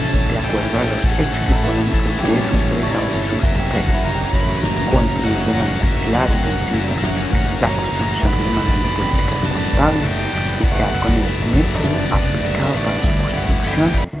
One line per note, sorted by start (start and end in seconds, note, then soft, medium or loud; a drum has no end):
0.00 0.14 A2 medium
0.00 8.19 C#3 medium
0.00 1.93 E3 medium
0.00 1.33 A3 medium
0.00 3.39 A3 medium
0.00 0.13 C#4 medium
0.00 0.14 C#4 medium
0.00 0.13 E4 medium
0.00 1.01 E4 medium
0.00 0.13 A4 medium
0.00 0.43 A4 medium
0.00 0.12 C#5 medium
0.00 0.45 A5 loud
0.12 0.36 A1 loud
0.12 0.41 A3 medium
0.12 0.43 C#4 medium
0.12 0.73 C#4 medium
0.12 0.44 E4 medium
0.12 0.44 A4 medium
0.12 0.72 C#5 medium
0.12 kick medium
0.43 0.65 A1 loud
0.43 0.71 A3 medium
0.43 0.73 C#4 loud
0.43 0.74 E4 loud
0.43 1.32 A4 medium
0.43 0.74 A4 loud
0.43 1.06 G5 medium
0.43 crash medium
0.73 0.96 A1 loud
0.73 1.01 A3 medium
0.73 3.13 C#4 medium
0.73 0.90 C#4 medium
0.73 0.88 E4 medium
0.73 0.86 A4 medium
0.73 1.34 C#5 medium
0.87 1.03 C#4 medium
0.87 1.04 E4 medium
0.87 1.04 A4 medium
1.02 1.26 A1 loud
1.02 2.53 A2 medium
1.02 1.31 A3 loud
1.02 1.33 C#4 loud
1.02 1.33 E4 loud
1.02 3.42 F#4 medium
1.02 1.33 A4 loud
1.02 1.66 F#5 loud
1.02 kick loud
1.02 crash medium
1.32 1.56 A1 medium
1.32 1.61 A3 medium
1.32 1.49 C#4 medium
1.32 1.48 E4 medium
1.32 2.82 A4 medium
1.32 1.46 A4 loud
1.47 1.62 C#4 medium
1.47 1.63 E4 medium
1.47 1.63 A4 medium
1.47 kick medium
1.62 1.86 A1 medium
1.62 1.91 A3 loud
1.62 1.93 C#4 loud
1.62 1.93 E4 loud
1.62 1.93 A4 loud
1.62 2.24 B4 medium
1.62 2.25 E5 medium
1.62 crash medium
1.92 2.15 A1 medium
1.92 3.46 E3 medium
1.92 2.38 A3 medium
1.92 2.09 C#4 medium
1.92 2.08 E4 medium
1.92 2.06 A4 medium
1.92 kick medium
2.07 2.39 C#4 medium
2.07 2.38 E4 medium
2.07 2.36 A4 medium
2.23 2.46 A1 loud
2.23 3.43 A3 medium
2.23 2.84 C#5 medium
2.23 2.83 E5 medium
2.23 snare loud
2.23 crash medium
2.37 2.52 C#4 medium
2.37 2.53 E4 medium
2.37 2.53 A4 medium
2.52 2.75 A1 loud
2.52 2.81 A3 medium
2.52 2.83 C#4 medium
2.52 2.83 E4 medium
2.52 2.83 A4 medium
2.52 kick medium
2.82 3.06 A1 loud
2.82 3.12 A3 medium
2.82 3.13 C#4 medium
2.82 3.14 E4 loud
2.82 3.43 A4 medium
2.82 3.14 A4 loud
2.82 3.14 D5 loud
2.82 3.43 C#6 medium
2.82 crash medium
3.13 3.36 G1 loud
3.13 3.41 A3 medium
3.13 4.03 C#4 medium
3.13 3.30 C#4 loud
3.13 3.28 E4 medium
3.13 3.26 A4 loud
3.13 3.43 C#5 medium
3.28 3.43 C#4 medium
3.28 3.44 E4 medium
3.28 3.41 A4 medium
3.43 3.65 F#1 loud
3.43 5.83 F#2 medium
3.43 3.72 F#3 loud
3.43 8.19 F#3 medium
3.43 8.19 A#3 medium
3.43 3.73 C#4 loud
3.43 5.81 E4 medium
3.43 3.74 F#4 loud
3.43 3.75 A#4 loud
3.43 3.76 E5 loud
3.43 4.03 E5 loud
3.43 kick loud
3.43 crash medium
3.72 3.96 F#1 medium
3.72 4.03 F#3 medium
3.72 3.89 C#4 medium
3.72 5.23 F#4 medium
3.72 3.89 F#4 medium
3.72 3.87 A#4 loud
3.72 4.05 F#5 loud
3.88 4.04 C#4 medium
3.88 4.05 F#4 medium
3.88 4.05 A#4 medium
3.88 kick medium
4.03 4.25 F#1 medium
4.03 4.33 F#3 loud
4.03 4.92 C#4 medium
4.03 4.34 C#4 loud
4.03 4.34 F#4 loud
4.03 4.35 A#4 loud
4.03 4.35 A#5 loud
4.03 crash medium
4.33 4.55 F#1 medium
4.33 5.84 E3 medium
4.33 4.92 F#3 medium
4.33 4.49 C#4 medium
4.33 4.48 F#4 medium
4.33 4.46 A#4 medium
4.33 4.92 C#5 medium
4.33 4.63 B5 loud
4.33 kick medium
4.48 4.78 C#4 medium
4.48 4.78 F#4 medium
4.48 4.76 A#4 medium
4.63 4.85 F#1 loud
4.63 6.13 A#3 medium
4.63 5.26 A#5 loud
4.63 snare loud
4.63 crash medium
4.77 4.92 C#4 medium
4.77 4.94 F#4 medium
4.77 4.93 A#4 medium
4.92 5.15 F#1 loud
4.92 5.21 F#3 medium
4.92 5.22 C#4 medium
4.92 5.52 C#4 medium
4.92 5.23 F#4 medium
4.92 5.23 A#4 medium
4.92 5.52 C#5 medium
4.92 kick medium
5.22 5.45 F#1 loud
5.22 5.52 F#3 medium
5.22 5.51 C#4 loud
5.22 5.53 F#4 loud
5.22 6.14 F#4 medium
5.22 5.53 A#4 loud
5.22 5.83 F#5 loud
5.22 crash medium
5.52 5.75 F#1 loud
5.52 5.81 F#3 medium
5.52 5.68 C#4 loud
5.52 6.42 C#4 medium
5.52 5.68 F#4 medium
5.52 5.65 A#4 loud
5.52 6.13 C#5 medium
5.67 5.82 C#4 medium
5.67 5.83 F#4 medium
5.67 5.83 A#4 medium
5.82 6.05 F#1 loud
5.82 9.34 F#2 medium
5.82 6.12 F#3 loud
5.82 6.12 C#4 medium
5.82 6.13 F#4 loud
5.82 8.21 F#4 medium
5.82 6.14 A#4 loud
5.82 6.15 E5 loud
5.82 kick loud
5.82 crash medium
6.12 6.35 F#1 medium
6.12 6.42 F#3 medium
6.12 6.28 C#4 medium
6.12 6.28 F#4 loud
6.12 7.63 F#4 medium
6.12 6.26 A#4 medium
6.12 6.74 F#5 loud
6.27 6.42 C#4 medium
6.27 6.43 F#4 medium
6.27 6.43 A#4 medium
6.27 kick medium
6.27 snare soft
6.42 6.65 F#1 medium
6.42 6.72 F#3 loud
6.42 6.72 C#4 medium
6.42 7.32 C#4 medium
6.42 6.74 F#4 loud
6.42 7.03 A#4 medium
6.42 6.73 A#4 loud
6.42 crash medium
6.72 6.95 F#1 medium
6.72 8.23 E3 medium
6.72 7.32 F#3 medium
6.72 6.89 C#4 medium
6.72 6.88 F#4 medium
6.72 6.86 A#4 medium
6.72 7.04 E5 medium
6.87 7.18 C#4 medium
6.87 7.18 F#4 medium
6.87 7.16 A#4 medium
7.02 7.25 F#1 medium
7.02 8.23 A#3 medium
7.02 7.63 E5 medium
7.02 7.32 F#5 loud
7.02 snare loud
7.02 crash medium
7.17 7.32 C#4 medium
7.17 7.33 F#4 medium
7.17 7.33 A#4 medium
7.32 7.55 F#1 loud
7.32 7.61 F#3 medium
7.32 7.62 C#4 medium
7.32 7.92 C#4 medium
7.32 7.63 F#4 medium
7.32 7.63 A#4 medium
7.32 7.61 F#5 medium
7.32 kick medium
7.62 7.85 F#1 loud
7.62 7.92 F#3 medium
7.62 7.92 C#4 loud
7.62 8.53 F#4 medium
7.62 7.93 F#4 loud
7.62 7.93 A#4 loud
7.62 8.24 C#5 medium
7.62 8.25 A#5 loud
7.62 crash medium
7.92 8.15 F#1 medium
7.92 8.21 F#3 medium
7.92 8.08 C#4 medium
7.92 8.23 C#4 medium
7.92 8.08 F#4 medium
7.92 8.06 A#4 medium
8.07 8.22 C#4 medium
8.07 8.23 F#4 medium
8.07 8.21 A#4 medium
8.22 8.45 F#1 loud
8.22 8.82 F#3 loud
8.22 9.13 F#3 medium
8.22 13.00 A3 medium
8.22 8.51 B3 loud
8.22 13.00 B3 medium
8.22 14.04 D4 medium
8.22 8.53 F#4 medium
8.22 8.53 B4 loud
8.22 8.54 D5 loud
8.22 8.83 F#5 loud
8.22 9.47 B5 loud
8.22 kick loud
8.22 crash medium
8.52 8.75 F#1 medium
8.52 8.82 B3 medium
8.52 8.69 F#4 medium
8.52 10.03 A4 medium
8.52 8.68 B4 medium
8.52 8.66 D5 medium
8.67 8.83 F#4 medium
8.67 8.83 B4 medium
8.67 8.84 D5 medium
8.67 kick medium
8.67 snare soft
8.82 9.05 F#1 medium
8.82 10.01 F#3 loud
8.82 9.11 B3 loud
8.82 9.73 D4 medium
8.82 9.12 F#4 loud
8.82 9.13 B4 loud
8.82 9.14 D5 loud
8.82 crash medium
9.12 9.35 F#1 medium
9.12 10.63 F#3 medium
9.12 9.72 B3 medium
9.12 9.28 F#4 medium
9.12 9.28 B4 medium
9.12 9.72 D5 medium
9.12 9.27 D5 medium
9.12 kick medium
9.27 9.58 F#4 medium
9.27 9.58 B4 medium
9.27 9.57 D5 medium
9.42 9.65 F#1 loud
9.42 10.97 B3 medium
9.42 10.07 A5 loud
9.42 snare loud
9.42 crash medium
9.57 9.72 F#4 medium
9.57 9.74 B4 medium
9.57 9.74 D5 medium
9.72 9.95 F#1 loud
9.72 10.02 B3 medium
9.72 10.34 D4 medium
9.72 10.02 F#4 medium
9.72 10.03 B4 medium
9.72 10.32 D5 medium
9.72 10.04 D5 medium
9.72 kick medium
10.02 10.25 F#1 loud
10.02 10.61 F#3 loud
10.02 10.32 B3 loud
10.02 10.32 F#4 loud
10.02 10.93 A4 medium
10.02 10.33 B4 loud
10.02 10.34 D5 loud
10.02 10.64 G5 loud
10.02 crash medium
10.32 10.55 F#1 medium
10.32 10.63 B3 medium
10.32 11.24 D4 medium
10.32 10.48 F#4 medium
10.32 10.48 B4 medium
10.32 10.94 D5 medium
10.32 10.47 D5 medium
10.47 10.62 F#4 medium
10.47 10.64 B4 medium
10.47 10.64 D5 medium
10.62 10.86 F#1 loud
10.62 11.21 F#3 loud
10.62 11.53 F#3 medium
10.62 10.92 B3 medium
10.62 10.92 F#4 loud
10.62 10.94 B4 loud
10.62 10.94 D5 loud
10.62 11.27 F#5 loud
10.62 kick loud
10.62 crash medium
10.92 11.16 F#1 medium
10.92 11.23 B3 medium
10.92 11.09 F#4 medium
10.92 12.43 A4 medium
10.92 11.09 B4 medium
10.92 11.07 D5 medium
11.07 11.22 F#4 medium
11.07 11.24 B4 medium
11.07 11.24 D5 medium
11.07 kick medium
11.07 snare soft
11.22 11.45 F#1 medium
11.22 11.83 F#3 medium
11.22 11.52 B3 loud
11.22 12.14 D4 medium
11.22 11.52 F#4 loud
11.22 11.84 B4 medium
11.22 11.53 B4 loud
11.22 11.54 D5 loud
11.22 11.87 E5 loud
11.22 crash medium
11.52 11.76 F#1 medium
11.52 13.04 F#3 medium
11.52 12.12 B3 medium
11.52 11.69 F#4 medium
11.52 11.68 B4 medium
11.52 11.67 D5 medium
11.52 kick medium
11.68 11.99 F#4 medium
11.68 11.99 B4 medium
11.68 11.97 D5 medium
11.84 12.06 F#1 loud
11.84 13.64 B3 medium
11.84 12.47 D5 loud
11.84 12.44 E5 medium
11.84 snare loud
11.84 crash medium
11.98 12.13 F#4 medium
11.98 12.14 B4 medium
11.98 12.15 D5 medium
12.12 12.36 F#1 loud
12.12 12.43 B3 medium
12.12 12.74 D4 medium
12.12 12.43 F#4 medium
12.12 12.44 B4 medium
12.12 12.45 D5 medium
12.12 kick medium
12.42 12.65 F#1 loud
12.42 13.01 F#3 loud
12.42 12.72 B3 loud
12.42 12.72 F#4 loud
12.42 13.04 A4 medium
12.42 12.74 B4 loud
12.42 13.04 D5 medium
12.42 12.74 D5 loud
12.42 12.78 E5 loud
12.42 crash medium
12.73 12.96 A1 medium
12.73 13.03 B3 medium
12.73 13.64 D4 medium
12.73 12.89 F#4 medium
12.73 12.88 B4 loud
12.73 12.87 D5 loud
12.73 13.38 D5 loud
12.88 13.03 F#4 medium
12.88 13.04 B4 medium
12.88 13.07 D5 medium
13.02 13.26 G1 loud
13.02 14.04 G2 medium
13.02 13.32 G3 loud
13.02 14.04 G3 medium
13.02 13.33 B3 loud
13.02 14.04 E4 medium
13.02 13.34 E4 loud
13.02 13.35 B4 loud
13.02 13.64 E5 loud
13.02 kick loud
13.02 crash medium
13.32 13.56 G1 medium
13.32 13.62 G3 medium
13.32 13.50 B3 medium
13.32 13.49 E4 medium
13.32 14.04 G4 medium
13.32 13.47 B4 loud
13.37 13.68 F#5 loud
13.48 13.63 B3 medium
13.48 13.63 E4 medium
13.48 13.64 B4 medium
13.48 kick medium
13.48 snare soft
13.62 13.86 G1 medium
13.62 13.92 G3 loud
13.62 13.93 B3 loud
13.62 14.04 B3 medium
13.62 13.94 E4 loud
13.62 13.95 B4 loud
13.62 13.99 G5 loud
13.62 crash medium
13.93 14.04 G1 medium
13.93 14.04 E3 medium
13.93 14.04 G3 medium
13.93 14.04 B3 medium
13.93 14.04 E4 medium
13.93 14.04 B4 medium
13.93 14.04 D5 medium
13.93 kick medium
13.97 14.04 B5 loud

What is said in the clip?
de acuerdo a los hechos económicos de su empresa o de sus empresas, contribuir de manera clara y sencilla la construcción del manual de políticas contables y quedar con el método aplicado para su construcción